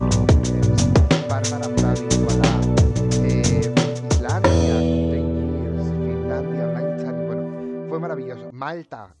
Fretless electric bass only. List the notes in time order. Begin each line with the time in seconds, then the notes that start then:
Already playing: B1
0.29 B1
0.78 F#1
1.77 B1
2.11 B1
2.28 B1
2.96 B1
3.44 F#1
4.44 E2